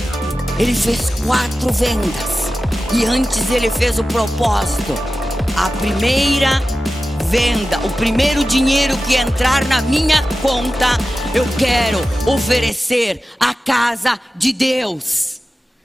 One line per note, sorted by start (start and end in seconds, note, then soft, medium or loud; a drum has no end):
0.00 0.29 D2 loud
0.00 0.11 D4 medium
0.00 0.96 D4 medium
0.00 0.11 A4 medium
0.00 0.96 A4 medium
0.00 0.97 C5 medium
0.00 0.11 D5 medium
0.05 closed hi-hat soft
0.05 tambourine soft
0.13 0.46 D4 loud
0.13 0.46 A4 loud
0.13 0.46 D5 loud
0.13 closed hi-hat medium
0.13 tambourine medium
0.22 snare soft
0.22 closed hi-hat soft
0.31 0.81 F1 loud
0.31 closed hi-hat loud
0.39 cross-stick medium
0.39 closed hi-hat soft
0.39 tambourine soft
0.48 0.56 D4 loud
0.48 0.56 A4 loud
0.48 0.56 D5 loud
0.48 snare loud
0.48 closed hi-hat medium
0.48 tambourine medium
0.56 cross-stick soft
0.56 snare medium
0.56 closed hi-hat medium
0.61 snare medium
0.61 closed hi-hat medium
0.65 snare medium
0.65 closed hi-hat loud
0.65 closed hi-hat medium
0.73 snare soft
0.73 tambourine soft
0.77 snare medium
0.82 0.98 E1 medium
0.82 snare loud
0.82 closed hi-hat medium
0.82 tambourine medium
0.88 snare loud
0.88 closed hi-hat medium
0.91 snare loud
1.00 1.15 D2 loud
1.00 12.70 D4 medium
1.00 kick loud
1.00 closed hi-hat loud
1.00 closed hi-hat medium
1.00 crash loud
1.08 cross-stick soft
1.08 snare medium
1.08 closed hi-hat soft
1.17 1.67 D2 loud
1.17 closed hi-hat medium
1.17 tambourine medium
1.22 12.70 A4 medium
1.34 snare loud
1.34 closed hi-hat loud
1.34 closed hi-hat medium
1.43 tambourine soft
1.51 closed hi-hat medium
1.51 open hi-hat medium
1.51 tambourine medium
1.61 closed hi-hat soft
1.69 3.05 E1 loud
1.69 4.50 E5 medium
1.69 kick loud
1.69 closed hi-hat loud
1.69 closed hi-hat medium
1.77 closed hi-hat soft
1.86 1.98 D4 medium
1.86 1.98 A4 medium
1.86 1.98 D5 medium
1.86 kick loud
1.86 snare loud
1.86 closed hi-hat medium
1.86 tambourine medium
1.95 closed hi-hat soft
2.03 snare loud
2.03 closed hi-hat medium
2.03 closed hi-hat loud
2.12 tambourine soft
2.20 2.87 D4 medium
2.20 2.87 A4 medium
2.20 2.87 D5 medium
2.20 cross-stick soft
2.20 snare loud
2.20 closed hi-hat medium
2.20 tambourine medium
2.29 snare loud
2.29 closed hi-hat medium
2.37 snare loud
2.37 closed hi-hat medium
2.37 closed hi-hat loud
2.46 cross-stick soft
2.46 snare loud
2.46 closed hi-hat medium
2.46 closed hi-hat soft
2.54 closed hi-hat medium
2.54 tambourine medium
2.63 kick loud
2.63 closed hi-hat soft
2.72 snare loud
2.72 closed hi-hat medium
2.80 closed hi-hat soft
2.80 tambourine soft
2.89 3.48 D4 loud
2.89 3.48 A4 medium
2.89 3.48 D5 loud
2.89 closed hi-hat medium
2.89 tambourine medium
2.98 snare soft
3.06 3.74 E1 loud
3.06 closed hi-hat medium
3.15 cross-stick medium
3.15 closed hi-hat soft
3.23 closed hi-hat medium
3.23 tambourine medium
3.32 cross-stick soft
3.32 closed hi-hat soft
3.41 snare loud
3.41 closed hi-hat medium
3.50 3.58 D4 medium
3.50 3.58 A4 medium
3.50 3.58 D5 medium
3.50 snare soft
3.50 tambourine soft
3.58 cross-stick soft
3.58 closed hi-hat medium
3.58 tambourine medium
3.75 3.91 D2 medium
3.75 kick loud
3.75 closed hi-hat medium
3.75 closed hi-hat loud
3.83 cross-stick soft
3.83 snare medium
3.83 closed hi-hat soft
3.93 4.43 D2 loud
3.93 closed hi-hat medium
3.93 tambourine medium
4.10 snare loud
4.10 closed hi-hat medium
4.19 tambourine soft
4.27 closed hi-hat medium
4.27 open hi-hat medium
4.27 tambourine medium
4.37 closed hi-hat soft
4.44 5.81 E1 loud
4.44 kick loud
4.44 closed hi-hat medium
4.48 7.26 F5 medium
4.53 closed hi-hat soft
4.62 4.74 D4 medium
4.62 4.74 A4 medium
4.62 4.74 D5 medium
4.62 kick loud
4.62 closed hi-hat medium
4.62 tambourine medium
4.69 closed hi-hat soft
4.78 snare loud
4.78 closed hi-hat loud
4.78 closed hi-hat medium
4.88 tambourine soft
4.96 5.63 D4 medium
4.96 5.63 A4 medium
4.96 5.63 D5 medium
4.96 cross-stick soft
4.96 snare medium
4.96 closed hi-hat medium
4.96 tambourine medium
5.06 snare medium
5.13 closed hi-hat medium
5.22 cross-stick soft
5.22 snare medium
5.22 closed hi-hat soft
5.31 closed hi-hat medium
5.31 tambourine medium
5.39 kick loud
5.39 closed hi-hat soft
5.48 snare loud
5.48 closed hi-hat medium
5.48 closed hi-hat loud
5.56 closed hi-hat soft
5.56 tambourine soft
5.65 6.24 D4 loud
5.65 6.24 A4 medium
5.65 6.24 D5 loud
5.65 closed hi-hat medium
5.65 tambourine medium
5.74 snare soft
5.74 closed hi-hat soft
5.82 5.98 C2 loud
5.82 snare loud
5.82 closed hi-hat medium
5.87 snare medium
5.87 closed hi-hat medium
5.91 cross-stick medium
5.91 snare medium
5.91 closed hi-hat medium
5.91 closed hi-hat soft
5.95 snare medium
5.95 closed hi-hat medium
5.99 6.50 D2 medium
5.99 closed hi-hat medium
5.99 tambourine medium
5.99 zap medium
6.08 kick medium
6.08 cross-stick soft
6.08 closed hi-hat soft
6.17 snare loud
6.17 snare medium
6.17 closed hi-hat medium
6.21 snare medium
6.21 closed hi-hat medium
6.25 6.33 D4 medium
6.25 6.33 A4 medium
6.25 6.33 D5 loud
6.25 snare medium
6.25 closed hi-hat medium
6.25 tambourine soft
6.29 snare medium
6.29 closed hi-hat medium
6.34 cross-stick soft
6.34 closed hi-hat medium
6.34 tambourine medium
6.51 6.67 D2 loud
6.51 kick loud
6.51 closed hi-hat loud
6.51 closed hi-hat medium
6.60 cross-stick soft
6.60 snare medium
6.60 closed hi-hat soft
6.69 7.19 D2 loud
6.69 closed hi-hat medium
6.69 tambourine medium
6.85 snare loud
6.85 closed hi-hat medium
6.94 tambourine soft
7.03 closed hi-hat medium
7.03 open hi-hat medium
7.03 tambourine medium
7.12 closed hi-hat soft
7.20 8.57 E1 loud
7.20 kick loud
7.20 closed hi-hat medium
7.24 10.02 E5 medium
7.29 closed hi-hat soft
7.37 7.50 D4 medium
7.37 7.50 A4 medium
7.37 7.50 D5 loud
7.37 kick loud
7.37 snare loud
7.37 closed hi-hat medium
7.37 tambourine medium
7.46 closed hi-hat soft
7.55 snare loud
7.55 closed hi-hat medium
7.63 tambourine soft
7.72 8.39 D4 medium
7.72 8.39 A4 medium
7.72 8.39 D5 medium
7.72 cross-stick soft
7.72 snare medium
7.72 closed hi-hat medium
7.72 tambourine medium
7.80 snare loud
7.80 closed hi-hat medium
7.89 snare medium
7.89 closed hi-hat medium
7.89 closed hi-hat loud
7.98 cross-stick soft
7.98 snare loud
7.98 closed hi-hat soft
7.98 closed hi-hat medium
8.06 closed hi-hat medium
8.06 tambourine medium
8.15 kick loud
8.15 closed hi-hat soft
8.23 snare loud
8.23 closed hi-hat medium
8.32 closed hi-hat soft
8.32 tambourine soft
8.41 9.00 D4 loud
8.41 9.00 A4 medium
8.41 9.00 D5 loud
8.41 closed hi-hat medium
8.41 tambourine medium
8.50 snare soft
8.58 9.26 E1 loud
8.58 closed hi-hat loud
8.58 closed hi-hat medium
8.67 cross-stick medium
8.67 closed hi-hat soft
8.75 closed hi-hat medium
8.75 tambourine medium
8.84 cross-stick soft
8.84 closed hi-hat soft
8.93 snare loud
8.93 closed hi-hat medium
8.93 closed hi-hat loud
9.01 9.09 D4 medium
9.01 9.09 A4 medium
9.01 9.09 D5 loud
9.01 snare soft
9.01 tambourine soft
9.10 cross-stick soft
9.10 closed hi-hat medium
9.10 tambourine medium
9.27 9.43 D2 medium
9.27 kick loud
9.27 closed hi-hat loud
9.27 closed hi-hat medium
9.35 cross-stick soft
9.35 snare medium
9.35 closed hi-hat soft
9.44 9.95 D2 medium
9.44 closed hi-hat medium
9.44 tambourine medium
9.61 snare loud
9.61 closed hi-hat loud
9.61 closed hi-hat medium
9.70 tambourine soft
9.79 closed hi-hat medium
9.79 open hi-hat medium
9.79 tambourine medium
9.88 closed hi-hat soft
9.96 11.33 E1 loud
9.96 12.70 A5 medium
9.96 kick loud
9.96 closed hi-hat loud
9.96 closed hi-hat medium
10.05 closed hi-hat soft
10.13 10.26 D4 medium
10.13 10.26 A4 medium
10.13 10.26 D5 medium
10.13 kick loud
10.13 closed hi-hat medium
10.13 tambourine medium
10.22 closed hi-hat soft
10.30 snare loud
10.30 closed hi-hat medium
10.30 closed hi-hat loud
10.39 tambourine soft
10.47 cross-stick soft
10.47 snare soft
10.47 closed hi-hat medium
10.47 tambourine medium
10.57 snare medium
10.65 closed hi-hat loud
10.74 cross-stick soft
10.74 snare medium
10.74 closed hi-hat soft
10.82 closed hi-hat medium
10.82 tambourine medium
10.91 kick loud
10.91 closed hi-hat soft
10.99 snare loud
10.99 closed hi-hat loud
10.99 closed hi-hat medium
11.08 closed hi-hat soft
11.08 tambourine soft
11.17 closed hi-hat medium
11.17 tambourine medium
11.25 snare soft
11.34 11.84 D2 loud
11.34 snare medium
11.34 closed hi-hat loud
11.34 closed hi-hat medium
11.43 snare medium
11.43 closed hi-hat soft
11.43 closed hi-hat medium
11.43 tambourine soft
11.51 snare soft
11.51 closed hi-hat medium
11.51 tambourine medium
11.57 kick medium
11.57 snare medium
11.57 closed hi-hat medium
11.69 snare medium
11.69 snare loud
11.69 closed hi-hat medium
11.77 12.70 D4 loud
11.77 12.70 A4 medium
11.77 12.70 D5 loud
11.77 snare medium
11.77 closed hi-hat medium
11.77 tambourine soft
11.80 snare loud
11.80 closed hi-hat medium
11.82 snare medium
11.86 12.02 D2 loud
11.86 snare loud
11.86 closed hi-hat medium
11.86 tambourine medium
11.92 snare loud
11.92 closed hi-hat medium
11.95 snare loud
12.03 12.19 D2 loud
12.03 kick loud
12.03 closed hi-hat medium
12.03 closed hi-hat loud
12.03 crash medium
12.12 cross-stick soft
12.12 snare medium
12.12 closed hi-hat soft
12.20 12.70 D2 loud
12.20 closed hi-hat medium
12.20 ride medium
12.20 tambourine medium
12.37 snare loud
12.37 closed hi-hat medium
12.37 closed hi-hat loud
12.46 tambourine soft
12.55 closed hi-hat medium
12.55 open hi-hat medium
12.55 ride medium
12.55 tambourine medium
12.64 closed hi-hat soft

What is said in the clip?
Ele fez quatro vendas. E antes ele fez o propósito. A primeira venda, o primeiro dinheiro que entrar na minha conta, eu quero oferecer à casa de Deus.